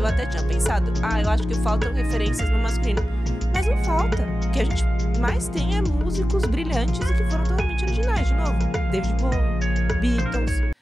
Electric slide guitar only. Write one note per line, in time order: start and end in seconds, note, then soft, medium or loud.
0.09 1.20 C#5 medium
1.83 1.88 C#5 medium
1.97 2.41 D#5 medium
2.39 3.22 F5 loud
3.56 3.62 F#5 loud
3.63 3.70 G#5 medium
3.71 3.99 F#5 loud
4.00 4.13 F5 loud
4.13 4.67 D#5 loud
4.71 5.82 F5 medium
7.02 7.61 C#5 loud
7.60 8.19 G#5 loud
8.18 8.74 F5 loud
8.75 9.28 F5 medium
9.32 9.61 D#5 loud
9.62 10.18 C#5 loud
10.18 10.26 C5 medium
10.26 10.33 A#4 medium
10.34 10.47 C5 medium
10.48 10.73 C#5 medium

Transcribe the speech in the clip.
Eu até tinha pensado, ah, eu acho que faltam referências no masculino. Mas não falta. O que a gente mais tem é músicos brilhantes e que foram totalmente originais. De novo, David Bowie, Beatles,